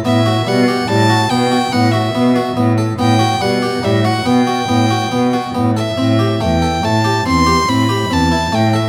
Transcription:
<<
  \new Staff \with { instrumentName = "Violin" } { \time 7/4 \key e \minor \tempo 4 = 142 e''4 fis''4 a''4 g''4 fis''8 e''4. r4 | g''4 fis''4 e''8 fis''8 g''2. r8 e''8~ | e''4 g''4 a''4 c'''4 b''4 a''4 g''8 e''8 | }
  \new Staff \with { instrumentName = "Harpsichord" } { \time 7/4 \key e \minor b8 fis'8 g8 g'8 g8 fis'8 b8 fis'8 b8 fis'8 b8 fis'8 b8 a'8 | b8 fis'8 g8 g'8 g8 fis'8 b8 fis'8 b8 fis'8 b8 fis'8 b8 a'8 | c'8 g'8 a8 a'8 a8 g'8 c'8 g'8 c'8 g'8 c'8 e'8 a8 a'8 | }
  \new Staff \with { instrumentName = "Cello" } { \clef bass \time 7/4 \key e \minor a,4 b,4 a,4 b,4 a,4 b,4 a,4 | a,4 b,4 a,4 b,4 a,4 b,4 a,4 | a,4 e,4 a,4 e,4 a,4 e,4 a,4 | }
>>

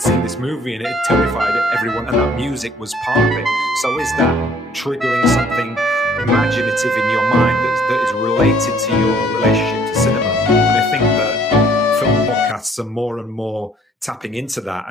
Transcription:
<<
  \new Staff \with { instrumentName = "Bandoneon" } { \time 4/4 \key a \minor \tempo 4 = 115 r4. f''8. e''16 f''8. a''16 e''8 | r4. a''8. b''16 c'''8. d'''16 a''8 | r4. e''8. f''16 e''8 d''8. b'16 | c''2.~ c''8 r8 |
\key a \major r1 | r1 | }
  \new Staff \with { instrumentName = "Violin" } { \time 4/4 \key a \minor r1 | r1 | r1 | r2. r8 c''8 |
\key a \major cis''4 b'4 a'4 cis''8 e''8 | fis''4 e''4 d''4 e''8 fis''8 | }
  \new Staff \with { instrumentName = "String section" } { \time 4/4 \key a \minor <c' f' a'>8 r4. <c' f' a'>8 r4. | <d' fis' a'>8 r4. <d' fis' a'>8 r4. | <d' e' gis'>8 r4. <d' e' gis'>8 r4. | <b c' a'>8 r4. <b c' a'>8 r4. |
\key a \major <a cis' e'>8 r8 <a cis' e'>8 r8 <a cis' e'>8 r8 <a cis' e'>8 r8 | <a d' fis'>8 r8 <a d' fis'>8 r8 <a d' fis'>8 r8 <a d' fis'>8 r8 | }
  \new Staff \with { instrumentName = "Nylon-string guitar" } { \time 4/4 \key a \minor <c f a c' f'>8 r4. <c f a c' f'>8 r4. | <d a d' fis'>8 r4. <d a d' fis'>8 r4. | <b, d gis b e'>8 r4. <b, d gis b e'>8 r4. | <e b c' e'>8 r4. <e b c' e'>8 r4. |
\key a \major <e a cis' e'>8 r8 <e a cis' e'>8 r8 <e a cis' e'>8 r8 <e a cis' e'>8 r8 | <d a d' fis'>8 r8 <d a d' fis'>8 r8 <d a d' fis'>8 r8 <d a d' fis'>8 r8 | }
  \new Staff \with { instrumentName = "Double bass" } { \clef bass \time 4/4 \key a \minor f,8 r4. c,8 r4 c,8 | d,8 r4. a,,8 r4 d,8 | e,8 r4. b,,8 r4 g,,8 | a,,8 r4. e,,8 r4. |
\key a \major a,,8 r8 e,,8 r8 a,,8 r8 e,,8 g,,8 | a,,8 r8 a,,8 r8 a,,8 r8 a,,8 r8 | }
>>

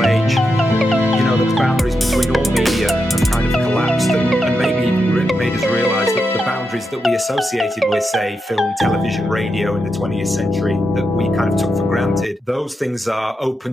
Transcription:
<<
  \new Staff \with { instrumentName = "Synth pluck" } { \time 4/4 \key e \minor \tempo 4 = 137 e''8. fis''8 e''8 c''16 e''8 fis''4 g''8 | b'8. c''8 b'8 a'16 b'8 e''4. | dis''8. e''8 dis''8 b'16 dis''8 dis''4. | b'8. c''8 b'8 a'16 c''8 fis''4. |
e''8. fis''8 e''8 c''16 e''8 fis''4 g''8 | g''2. r4 | r1 | }
  \new Staff \with { instrumentName = "String section" } { \time 4/4 \key e \minor << { <c' c''>1 | <b b'>1~ | <b b'>1 | <c' e''>1 |
r1 | r1 | r1 | } \\ { <a e'>1 | <g e'>1 | <fis dis'>1 | <g e'>1 |
r1 | r1 | r1 | } >> }
  \new Staff \with { instrumentName = "Grand piano" } { \clef bass \time 4/4 \key e \minor a,8 c8 e8 a8 c'4 e8 c8 | e,8 b,8 e8 g4. e8 b,8 | b,8 dis8 fis8 b8 b'4 fis8 dis8 | r1 |
r1 | r1 | r1 | }
  \new Staff \with { instrumentName = "Brass ensemble" } { \clef bass \time 4/4 \key e \minor r1 | <b,, g, e>8. r2. r16 | r1 | <c, g, e>8. r2. r16 |
r1 | <b,, g, e>1~ | <b,, g, e>1 | }
  \new Staff \with { instrumentName = "808-style bass" } { \clef bass \time 4/4 \key e \minor r1 | e,,2. r16 e,,8. | r1 | r1 |
r1 | r1 | r1 | }
  \new DrumStaff \with { instrumentName = "Drums" } \drummode { \time 4/4 r4 r4 r4 r4 | hh8 hho8 hh16 ss16 hh16 hh16 <hh sn>8 hh8 \tuplet 3/2 { hh16 hh16 hh16 hh16 r16 r16 } | r4 r4 r4 r4 | r4 r4 r4 r4 |
r4 r4 r4 r4 | r4 r4 r4 r4 | r4 r4 r4 r4 | }
>>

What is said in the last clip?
age, you know those boundaries between all media have kind of collapsed and, and maybe even re- made us realize that the boundaries that we associated with say film television radio in the 20th century that we kind of took for granted those things are open